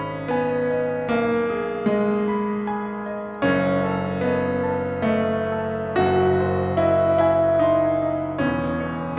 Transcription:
0.00 1.03 G#1 medium
0.00 0.29 C#4 loud
0.00 1.12 D#4 medium
0.00 1.13 G#4 medium
0.00 0.14 D#5 medium
0.00 0.55 B5 medium
0.28 1.09 B3 loud
0.28 0.95 G#5 medium
0.71 1.10 D#5 medium
1.09 3.41 B1 medium
1.09 1.87 A#3 loud
1.50 2.12 G#4 medium
1.86 2.26 G#3 loud
1.86 2.51 D#5 medium
2.28 2.91 B5 medium
2.67 3.29 G#5 medium
3.06 3.45 D#5 medium
3.42 5.92 F#1 medium
3.42 5.93 F#2 medium
3.42 4.22 C#4 loud
3.84 4.47 A4 medium
4.21 5.03 B3 loud
4.21 4.87 D#5 medium
4.63 5.31 A5 medium
5.02 5.96 A3 loud
5.02 5.79 D#5 medium
5.52 5.98 A4 medium
5.96 8.38 F#1 medium
5.96 8.38 F#2 medium
5.96 6.79 F#4 loud
6.40 7.05 C5 medium
6.77 7.17 E4 loud
6.77 7.45 D#5 medium
7.18 7.60 E4 loud
7.18 7.86 G#5 medium
7.59 8.40 D#4 medium
7.59 8.26 C6 medium
8.02 8.41 D#5 medium
8.38 9.19 E1 medium
8.38 9.19 E2 medium
8.38 9.19 C#4 loud
8.80 9.19 C#5 medium

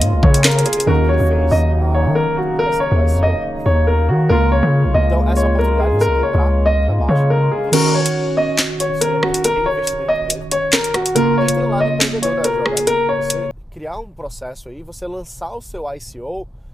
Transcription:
0.00 0.14 G#2 loud
0.00 0.83 C#3 medium
0.00 0.84 C#3 medium
0.00 0.84 G#3 medium
0.00 0.83 A#3 medium
0.00 0.84 F4 medium
0.00 closed hi-hat medium
0.13 0.22 C#2 loud
0.23 0.64 C#3 loud
0.23 0.42 C#5 medium
0.23 kick loud
0.34 closed hi-hat medium
0.44 0.63 A#4 medium
0.44 snare loud
0.44 clap loud
0.44 closed hi-hat soft
0.51 closed hi-hat medium
0.59 closed hi-hat medium
0.66 0.84 G#4 medium
0.66 closed hi-hat medium
0.73 closed hi-hat medium
0.80 closed hi-hat medium
0.86 1.19 D#2 loud
0.86 7.69 C#3 medium
0.86 4.25 D#3 medium
0.86 4.27 F#3 medium
0.86 7.69 A#3 medium
0.86 4.26 C#4 medium
0.86 4.27 D#4 medium
0.86 4.27 F#4 medium
0.86 1.06 A#4 medium
1.09 1.49 C#5 medium
1.20 1.50 D#2 loud
1.51 2.07 D#2 loud
1.51 1.70 D#5 medium
1.94 2.13 C#5 medium
2.06 2.26 D#3 medium
2.15 2.34 A#4 medium
2.37 2.56 F#4 medium
2.59 2.77 A#4 loud
2.80 3.20 C#5 medium
2.91 3.14 D#2 loud
3.13 3.33 F2 loud
3.23 3.41 D#5 medium
3.66 4.10 D#2 loud
3.66 3.84 C#5 medium
3.87 4.06 A#4 medium
4.09 4.29 D#3 loud
4.09 4.27 F#4 medium
4.29 4.61 C#2 loud
4.29 7.68 C#3 medium
4.29 7.69 G#3 medium
4.29 7.69 A#3 medium
4.29 7.69 F4 medium
4.29 7.70 F4 medium
4.29 4.48 A#4 loud
4.52 4.92 C#5 medium
4.63 4.86 C#3 loud
4.84 4.94 B1 loud
4.94 5.93 C#2 loud
4.94 5.13 D#5 medium
5.37 5.55 C#5 medium
5.59 5.77 A#4 medium
5.80 5.98 G#4 medium
5.91 6.09 G#2 loud
6.01 6.20 A#4 loud
6.07 6.22 C#2 loud
6.23 6.63 C#5 medium
6.34 6.89 C#2 loud
6.66 6.84 D#5 medium
6.87 7.00 G#2 loud
6.98 7.08 C#2 medium
7.09 7.50 C#3 loud
7.09 7.27 C#5 medium
7.30 7.49 A#4 medium
7.51 7.70 G#4 medium
7.71 11.11 D#3 medium
7.71 11.12 C#4 medium
7.71 11.12 F#4 medium
7.71 7.91 A#4 loud
7.71 closed hi-hat medium
7.71 crash medium
7.94 8.35 C#5 medium
8.06 closed hi-hat medium
8.37 8.56 D#5 medium
8.59 snare loud
8.59 clap medium
8.59 closed hi-hat medium
8.80 8.99 C#5 medium
8.80 closed hi-hat medium
9.01 9.20 A#4 medium
9.01 closed hi-hat medium
9.23 9.41 F#4 medium
9.23 cross-stick loud
9.34 closed hi-hat medium
9.44 9.63 A#4 loud
9.44 closed hi-hat medium
9.66 10.06 C#5 medium
9.87 closed hi-hat medium
10.08 10.27 D#5 medium
10.30 closed hi-hat medium
10.51 10.70 C#5 medium
10.51 closed hi-hat medium
10.73 10.91 A#4 medium
10.73 snare loud
10.73 clap loud
10.84 closed hi-hat medium
10.94 11.13 F#4 medium
10.94 cross-stick loud
10.94 closed hi-hat medium
11.06 closed hi-hat medium
11.14 13.51 C#3 medium
11.14 13.51 A#3 medium
11.14 13.51 F4 medium
11.14 11.34 A#4 loud
11.14 closed hi-hat medium
11.38 11.78 C#5 medium
11.48 closed hi-hat medium
11.80 11.99 D#5 medium
12.01 snare loud
12.01 clap medium
12.01 closed hi-hat medium
12.22 12.41 C#5 medium
12.22 closed hi-hat medium
12.44 12.63 A#4 medium
12.44 closed hi-hat medium
12.66 12.84 G#4 medium
12.66 cross-stick loud
12.77 closed hi-hat medium
12.87 13.06 A#4 loud
12.87 closed hi-hat medium
13.09 13.49 C#5 medium
13.30 closed hi-hat medium

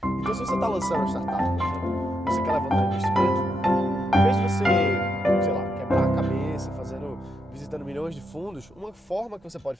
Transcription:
0.03 0.48 C2 soft
0.03 0.26 C6 medium
0.26 0.49 D6 medium
0.48 0.92 G3 soft
0.48 0.92 C4 soft
0.48 0.92 E4 soft
0.48 0.84 C6 medium
0.82 0.95 B5 medium
0.94 1.36 G3 soft
0.94 1.36 C4 soft
0.94 1.36 E4 soft
0.94 1.29 A5 medium
1.28 1.40 G5 soft
1.39 1.82 F2 soft
1.39 1.61 A5 medium
1.60 2.28 C6 medium
1.82 2.24 A3 soft
1.82 2.24 C4 soft
1.82 2.25 F4 soft
2.27 2.68 A3 soft
2.27 2.68 C4 soft
2.27 2.69 F4 soft
2.27 2.50 B5 medium
2.49 2.72 A5 medium
2.71 3.16 G2 soft
2.71 3.05 G5 medium
3.04 3.16 A5 medium
3.16 3.61 G3 soft
3.16 3.61 C4 soft
3.16 3.61 F4 medium
3.16 3.65 B5 medium
3.64 4.11 G3 soft
3.64 4.11 C4 soft
3.64 4.11 F4 medium
3.64 4.15 A5 medium
4.13 4.65 G2 medium
4.13 4.66 G5 medium
4.65 5.22 G3 soft
4.65 5.22 B3 medium
4.65 5.22 F4 medium
4.65 5.25 F5 medium
5.25 5.88 G3 soft
5.25 5.88 B3 soft
5.25 5.88 F4 medium
5.25 5.91 D5 medium
5.90 9.55 C2 medium
5.90 9.55 G2 soft
5.90 9.56 E3 soft
5.90 9.56 G3 soft
5.90 9.56 C4 soft
5.90 9.56 E4 soft
5.90 9.55 C5 medium

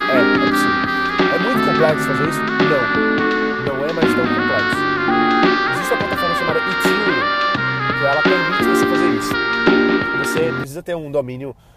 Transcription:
0.00 0.18 G#4 loud
0.13 0.66 G#3 medium
0.13 0.66 C4 medium
0.13 0.67 D4 medium
0.13 0.22 F#4 medium
0.13 0.39 A#4 medium
0.20 0.70 G4 medium
0.35 1.37 F2 medium
0.35 0.50 G#4 loud
0.35 kick loud
0.35 snare soft
0.35 ride medium
0.47 kick loud
0.47 ride medium
0.51 0.83 G4 loud
0.84 1.11 G4 medium
0.84 kick medium
1.05 ride medium
1.10 1.23 G#4 medium
1.18 1.58 G4 medium
1.18 snare loud
1.18 hi-hat pedal soft
1.18 ride medium
1.40 snare soft
1.54 2.35 D2 medium
1.54 2.70 D#3 medium
1.54 2.70 A3 medium
1.54 2.70 C4 medium
1.54 2.70 F#4 medium
1.54 1.81 A4 medium
1.75 ride medium
1.80 1.94 F#4 medium
1.89 2.28 D4 medium
1.89 kick loud
1.89 ride medium
2.25 2.50 D#4 medium
2.25 kick medium
2.47 2.63 F#4 medium
2.47 ride soft
2.60 2.91 D#2 medium
2.60 3.19 D4 medium
2.60 snare loud
2.60 hi-hat pedal soft
2.60 ride medium
2.95 3.49 A3 medium
2.95 3.49 C4 soft
2.95 3.49 D#4 medium
2.95 3.49 A4 medium
2.95 kick medium
3.18 3.52 F#4 medium
3.18 kick medium
3.18 snare soft
3.18 ride medium
3.31 ride medium
3.67 kick loud
3.89 ride medium
4.02 4.63 G#1 loud
4.02 4.46 A#3 medium
4.02 4.46 B3 medium
4.02 4.46 D#4 medium
4.02 4.27 F4 medium
4.02 4.46 F#4 medium
4.02 snare loud
4.02 hi-hat pedal soft
4.02 ride medium
4.24 4.41 D#4 medium
4.24 snare soft
4.39 4.76 F#4 loud
4.59 ride medium
4.73 5.23 G1 loud
4.73 4.99 G4 loud
4.73 kick loud
4.73 ride medium
4.97 5.12 F4 medium
5.07 5.52 A#3 medium
5.07 5.52 D4 medium
5.07 5.52 F4 medium
5.07 5.47 G#4 medium
5.07 5.52 G5 medium
5.31 ride medium
5.43 5.69 G4 loud
5.43 snare loud
5.43 hi-hat pedal soft
5.43 ride medium
5.68 5.78 A#4 medium
5.76 5.83 D5 medium
5.81 6.15 C5 medium
6.01 7.02 F2 medium
6.01 kick loud
6.01 snare soft
6.01 ride medium
6.13 6.40 D5 loud
6.13 kick loud
6.13 ride medium
6.39 6.53 C5 medium
6.49 7.11 A#4 loud
6.49 kick medium
6.71 ride medium
6.84 snare medium
6.84 hi-hat pedal soft
6.84 ride medium
7.06 7.23 C5 medium
7.06 snare soft
7.22 7.56 D5 loud
7.41 ride medium
7.55 8.05 C2 medium
7.55 7.81 A#4 medium
7.55 kick loud
7.55 ride medium
7.80 7.94 G#4 medium
7.90 8.30 A#4 medium
7.90 kick loud
8.13 ride medium
8.25 8.49 C5 medium
8.25 snare loud
8.25 hi-hat pedal soft
8.25 ride medium
8.51 8.64 G#4 medium
8.60 9.14 A#3 medium
8.60 9.14 D4 medium
8.60 9.14 F4 medium
8.60 8.69 F#4 medium
8.60 9.08 G4 medium
8.60 kick medium
8.68 9.17 G4 medium
8.83 9.85 A#2 medium
8.83 kick loud
8.83 ride medium
8.95 ride medium
9.31 10.34 A#4 medium
9.31 kick loud
9.53 ride medium
9.66 9.94 A#3 medium
9.66 9.94 D4 medium
9.66 9.94 F4 medium
9.66 9.94 G4 medium
9.66 snare medium
9.66 hi-hat pedal soft
9.66 ride medium
9.89 snare soft
10.01 kick medium
10.24 ride medium
10.37 10.64 F1 loud
10.37 kick loud
10.37 ride medium

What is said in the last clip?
É, é possível. É muito complexo fazer isso? Não. Não é mais tão complexo. Existe uma plataforma chamada Ethereum, que ela permite você fazer isso. Você precisa ter um domínio